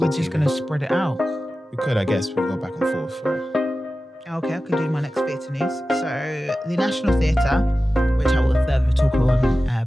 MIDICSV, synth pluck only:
0, 0, Header, 1, 2, 480
1, 0, Start_track
1, 0, Key_signature, -4, "minor"
1, 0, Tempo, 588235
1, 16, Time_signature, 4, 2, 24, 8
1, 7921, End_track
2, 0, Start_track
2, 0, Title_t, "Synth pluck"
2, 0, Program_c, 0, 84
2, 12, Note_on_c, 0, 60, 89
2, 14, Note_on_c, 0, 65, 80
2, 16, Note_on_c, 0, 67, 85
2, 17, Note_on_c, 0, 72, 100
2, 115, Note_off_c, 0, 60, 0
2, 116, Note_off_c, 0, 65, 0
2, 117, Note_off_c, 0, 67, 0
2, 118, Note_off_c, 0, 72, 0
2, 373, Note_on_c, 0, 60, 76
2, 374, Note_on_c, 0, 65, 67
2, 375, Note_on_c, 0, 67, 69
2, 377, Note_on_c, 0, 72, 79
2, 475, Note_off_c, 0, 60, 0
2, 476, Note_off_c, 0, 65, 0
2, 477, Note_off_c, 0, 67, 0
2, 478, Note_off_c, 0, 72, 0
2, 733, Note_on_c, 0, 60, 73
2, 734, Note_on_c, 0, 65, 67
2, 736, Note_on_c, 0, 67, 68
2, 738, Note_on_c, 0, 72, 83
2, 835, Note_off_c, 0, 60, 0
2, 836, Note_off_c, 0, 65, 0
2, 837, Note_off_c, 0, 67, 0
2, 838, Note_off_c, 0, 72, 0
2, 972, Note_on_c, 0, 60, 88
2, 974, Note_on_c, 0, 63, 86
2, 976, Note_on_c, 0, 68, 82
2, 977, Note_on_c, 0, 72, 100
2, 1636, Note_off_c, 0, 60, 0
2, 1637, Note_off_c, 0, 63, 0
2, 1638, Note_off_c, 0, 68, 0
2, 1639, Note_off_c, 0, 72, 0
2, 1694, Note_on_c, 0, 60, 70
2, 1695, Note_on_c, 0, 63, 66
2, 1697, Note_on_c, 0, 68, 68
2, 1699, Note_on_c, 0, 72, 85
2, 1915, Note_off_c, 0, 60, 0
2, 1916, Note_off_c, 0, 63, 0
2, 1917, Note_off_c, 0, 68, 0
2, 1918, Note_off_c, 0, 72, 0
2, 1934, Note_on_c, 0, 60, 88
2, 1935, Note_on_c, 0, 65, 82
2, 1937, Note_on_c, 0, 70, 85
2, 1939, Note_on_c, 0, 72, 100
2, 2036, Note_off_c, 0, 60, 0
2, 2036, Note_off_c, 0, 65, 0
2, 2037, Note_off_c, 0, 70, 0
2, 2038, Note_off_c, 0, 72, 0
2, 2293, Note_on_c, 0, 60, 77
2, 2295, Note_on_c, 0, 65, 68
2, 2297, Note_on_c, 0, 70, 68
2, 2299, Note_on_c, 0, 72, 84
2, 2396, Note_off_c, 0, 60, 0
2, 2397, Note_off_c, 0, 65, 0
2, 2397, Note_off_c, 0, 70, 0
2, 2398, Note_off_c, 0, 72, 0
2, 2654, Note_on_c, 0, 60, 71
2, 2656, Note_on_c, 0, 65, 71
2, 2657, Note_on_c, 0, 70, 70
2, 2659, Note_on_c, 0, 72, 83
2, 2756, Note_off_c, 0, 60, 0
2, 2757, Note_off_c, 0, 65, 0
2, 2757, Note_off_c, 0, 70, 0
2, 2758, Note_off_c, 0, 72, 0
2, 2894, Note_on_c, 0, 60, 91
2, 2895, Note_on_c, 0, 63, 86
2, 2897, Note_on_c, 0, 67, 82
2, 2899, Note_on_c, 0, 72, 103
2, 3557, Note_off_c, 0, 60, 0
2, 3558, Note_off_c, 0, 63, 0
2, 3559, Note_off_c, 0, 67, 0
2, 3559, Note_off_c, 0, 72, 0
2, 3613, Note_on_c, 0, 60, 75
2, 3614, Note_on_c, 0, 63, 70
2, 3616, Note_on_c, 0, 67, 66
2, 3617, Note_on_c, 0, 72, 81
2, 3835, Note_off_c, 0, 60, 0
2, 3836, Note_off_c, 0, 63, 0
2, 3837, Note_off_c, 0, 67, 0
2, 3837, Note_off_c, 0, 72, 0
2, 3852, Note_on_c, 0, 60, 93
2, 3854, Note_on_c, 0, 65, 81
2, 3855, Note_on_c, 0, 67, 82
2, 3857, Note_on_c, 0, 72, 101
2, 3955, Note_off_c, 0, 60, 0
2, 3956, Note_off_c, 0, 65, 0
2, 3956, Note_off_c, 0, 67, 0
2, 3957, Note_off_c, 0, 72, 0
2, 4212, Note_on_c, 0, 60, 76
2, 4214, Note_on_c, 0, 65, 68
2, 4216, Note_on_c, 0, 67, 68
2, 4218, Note_on_c, 0, 72, 80
2, 4315, Note_off_c, 0, 60, 0
2, 4316, Note_off_c, 0, 65, 0
2, 4317, Note_off_c, 0, 67, 0
2, 4318, Note_off_c, 0, 72, 0
2, 4573, Note_on_c, 0, 60, 74
2, 4574, Note_on_c, 0, 65, 72
2, 4576, Note_on_c, 0, 67, 67
2, 4578, Note_on_c, 0, 72, 87
2, 4675, Note_off_c, 0, 60, 0
2, 4676, Note_off_c, 0, 65, 0
2, 4677, Note_off_c, 0, 67, 0
2, 4678, Note_off_c, 0, 72, 0
2, 4812, Note_on_c, 0, 60, 91
2, 4814, Note_on_c, 0, 63, 84
2, 4815, Note_on_c, 0, 68, 84
2, 4817, Note_on_c, 0, 72, 102
2, 5476, Note_off_c, 0, 60, 0
2, 5477, Note_off_c, 0, 63, 0
2, 5478, Note_off_c, 0, 68, 0
2, 5478, Note_off_c, 0, 72, 0
2, 5532, Note_on_c, 0, 60, 75
2, 5533, Note_on_c, 0, 63, 68
2, 5535, Note_on_c, 0, 68, 66
2, 5537, Note_on_c, 0, 72, 83
2, 5755, Note_off_c, 0, 60, 0
2, 5755, Note_off_c, 0, 63, 0
2, 5756, Note_off_c, 0, 68, 0
2, 5757, Note_off_c, 0, 72, 0
2, 5772, Note_on_c, 0, 60, 94
2, 5774, Note_on_c, 0, 65, 84
2, 5775, Note_on_c, 0, 70, 83
2, 5777, Note_on_c, 0, 72, 106
2, 5875, Note_off_c, 0, 60, 0
2, 5876, Note_off_c, 0, 65, 0
2, 5876, Note_off_c, 0, 70, 0
2, 5877, Note_off_c, 0, 72, 0
2, 6133, Note_on_c, 0, 60, 80
2, 6133, Note_on_c, 0, 65, 69
2, 6135, Note_on_c, 0, 70, 72
2, 6137, Note_on_c, 0, 72, 84
2, 6235, Note_off_c, 0, 60, 0
2, 6236, Note_off_c, 0, 65, 0
2, 6237, Note_off_c, 0, 70, 0
2, 6238, Note_off_c, 0, 72, 0
2, 6493, Note_on_c, 0, 60, 78
2, 6494, Note_on_c, 0, 65, 71
2, 6496, Note_on_c, 0, 70, 70
2, 6497, Note_on_c, 0, 72, 86
2, 6595, Note_off_c, 0, 60, 0
2, 6596, Note_off_c, 0, 65, 0
2, 6597, Note_off_c, 0, 70, 0
2, 6598, Note_off_c, 0, 72, 0
2, 6732, Note_on_c, 0, 60, 98
2, 6734, Note_on_c, 0, 63, 86
2, 6736, Note_on_c, 0, 67, 88
2, 6738, Note_on_c, 0, 72, 103
2, 7396, Note_off_c, 0, 60, 0
2, 7397, Note_off_c, 0, 63, 0
2, 7398, Note_off_c, 0, 67, 0
2, 7399, Note_off_c, 0, 72, 0
2, 7453, Note_on_c, 0, 60, 75
2, 7454, Note_on_c, 0, 63, 68
2, 7456, Note_on_c, 0, 67, 68
2, 7458, Note_on_c, 0, 72, 85
2, 7675, Note_off_c, 0, 60, 0
2, 7676, Note_off_c, 0, 63, 0
2, 7677, Note_off_c, 0, 67, 0
2, 7677, Note_off_c, 0, 72, 0
2, 7693, Note_on_c, 0, 60, 92
2, 7696, Note_on_c, 0, 65, 86
2, 7697, Note_on_c, 0, 67, 85
2, 7699, Note_on_c, 0, 72, 99
2, 7795, Note_off_c, 0, 60, 0
2, 7797, Note_off_c, 0, 65, 0
2, 7797, Note_off_c, 0, 67, 0
2, 7798, Note_off_c, 0, 72, 0
2, 7921, End_track
0, 0, End_of_file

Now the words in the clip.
we're just going to spread it out. We could, I guess. We go back and forth, right? Okay, I could do my next theatre news. So, the National Theatre, which I will further talk on uh,